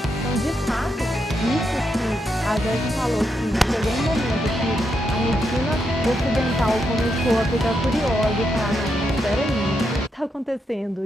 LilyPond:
<<
  \new Staff \with { instrumentName = "Lead electric guitar" } { \time 4/4 \key e \major \tempo 4 = 191 <g' g''>2. <e' e''>8 <gis' gis''>8~ | <gis' gis''>8 <fis' fis''>4 <e' e''>4 <gis' gis''>8 <fis' fis''>8 <e' e''>8 | <dis' dis''>2. r4 | r8 g'8 b'8 d''8 e''8 g''8 b''8 gis''8~ |
gis''4. r4 e''8 g''8 e''8 | g''8 e''8 g''8 e''8 g''8 gis''4 r8 | b''4 g''8 e''8 g''8 e''8 d''8 cis''8 | d''8 cis''8 b'8 cis''2 r8 | }
  \new Staff \with { instrumentName = "Distorted electric guitar" } { \clef bass \time 4/4 \key e \major r1 | r1 | r1 | r1 |
r1 | r1 | r1 | <cis gis cis'>2~ <cis gis cis'>8 <cis gis cis'>8 <cis gis cis'>4 | }
  \new Staff \with { instrumentName = "Distorted electric guitar" } { \clef bass \time 4/4 \key e \major <g, d g>8 <g, d g>8 r2. | <a, e a>8 <a, e a>8 r2. | <b, fis b>8 <b, fis b>8 r2. | <e, b, e>8 <e, b, e>8 <e, b, e>8 <e, b, e>8 <e, b, e>8 <e, b, e>8 <e, b, e>8 <e, b, e>8 |
<e, b, e>8 <e, b, e>8 <e, b, e>8 <e, b, e>8 <e, b, e>8 <e, b, e>8 <e, b, e>8 <e, b, e>8 | <e, b, e>8 <e, b, e>8 <e, b, e>8 <e, b, e>8 <e, b, e>8 <e, b, e>8 <e, b, e>8 <e, b, e>8 | <e, b, e>8 <e, b, e>8 <e, b, e>8 <e, b, e>8 <e, b, e>8 <e, b, e>8 <e, b, e>8 <cis gis cis'>8 | <cis gis cis'>8 <cis gis cis'>8 <cis gis cis'>8 <cis gis cis'>8 <cis gis cis'>8 <cis gis cis'>8 <cis gis cis'>8 <cis gis cis'>8 | }
  \new Staff \with { instrumentName = "Overdriven electric guitar" } { \clef bass \time 4/4 \key e \major <g, d g>8 <g, d g>8 r2. | <a, e a>8 <a, e a>8 r2. | <b, fis b>8 <b, fis b>8 r2. | <e, b, e>8 <e, b, e>8 <e, b, e>8 <e, b, e>8 <e, b, e>8 <e, b, e>8 <e, b, e>8 <e, b, e>8 |
<e, b, e>8 <e, b, e>8 <e, b, e>8 <e, b, e>8 <e, b, e>8 <e, b, e>8 <e, b, e>8 <e, b, e>8 | <e, b, e>8 <e, b, e>8 <e, b, e>8 <e, b, e>8 <e, b, e>8 <e, b, e>8 <e, b, e>8 <e, b, e>8 | <e, b, e>8 <e, b, e>8 <e, b, e>8 <e, b, e>8 <e, b, e>8 <e, b, e>8 <e, b, e>8 <cis gis cis'>8 | <cis gis cis'>8 <cis gis cis'>8 <cis gis cis'>8 <cis gis cis'>8 <cis gis cis'>8 <cis gis cis'>8 <cis gis cis'>8 <cis gis cis'>8 | }
  \new Staff \with { instrumentName = "Picked electric bass" } { \clef bass \time 4/4 \key e \major g,,8 g,,8 e,,8 g,,8 g,,4 b,,4 | a,,8 a,,8 fis,,8 a,,8 a,,4 a,,4 | b,,8 b,,8 a,,8 b,,8 b,,4 b,,4 | e,,8 e,,8 e,,4 e,,8 e,,8 cis,8 e,,8 |
e,,8 e,,8 e,,4 e,,8 e,,8 cis,8 e,,8 | e,,8 e,,8 e,,4 e,,8 e,,8 cis,8 e,,8 | e,,8 e,,8 e,,4 e,,8 e,,8 cis,8 cis,8 | cis,8 cis,8 cis,4 cis,8 cis,8 b,8 cis,8 | }
  \new DrumStaff \with { instrumentName = "Drums" } \drummode { \time 4/4 bd4 hho4 <hho sn>4 hho4 | <cymc bd>4 hho4 <hho sn>4 hho4 | <hho bd>4 hho4 <hho sn>4 sn8 sn8 | <cymc bd>8. bd16 <cymc sn>8 bd8 <cymc bd>4 <cymc sn>8 bd8 |
<cymc bd>8. bd16 <cymc sn>8 bd8 <cymc bd>4 <cymc sn>8 bd8 | <cymc bd>8. bd16 <cymc sn>8 bd8 <cymc bd>4 <cymc sn>8 bd8 | <cymc bd>8. bd16 <cymc sn>8 bd8 <cymc bd>4 sn8 sn8 | cymc8. bd16 <cymc sn>8 bd8 <cymc bd>4 <cymc sn>8 bd8 | }
>>